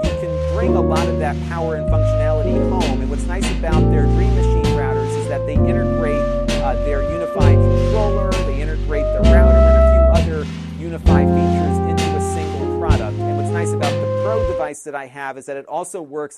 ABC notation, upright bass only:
X:1
M:4/4
L:1/8
Q:"Swing" 1/4=65
K:Fm
V:1 name="Upright bass" clef=bass
E,,4 A,,,4 | B,,,2 =A,,,2 F,,,3 z | G,,,4 C,,2 =E,,2 | F,,4 A,,3 z |]